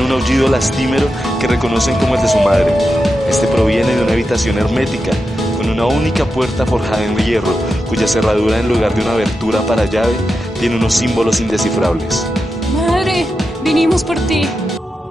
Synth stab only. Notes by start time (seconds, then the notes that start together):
Already playing: A3 B3 E4 B4
0.47 A3 B3 E4 G#4
1.24 A3 B3 E4 G#4
1.76 A3 B3 E4 B4
2.54 A3 B3 E4 G#4
3.31 A3 B3 E4 G#4
3.83 A3 B3 E4 B4
4.61 A3 B3 E4 G#4
5.38 A3 B3 E4 G#4
5.90 A3 B3 E4 B4
6.67 A3 B3 E4 G#4
7.45 A3 B3 E4 G#4
7.97 A3 B3 E4 B4
8.74 A3 B3 E4 G#4
9.52 A3 B3 E4 G#4
10.04 A3 B3 E4 B4
10.81 A3 B3 E4 G#4
11.59 A3 B3 E4 G#4
12.11 A3 B3 E4 B4
12.88 A3 B3 E4 G#4
13.66 A3 B3 E4 G#4
14.17 A3 B3 E4 B4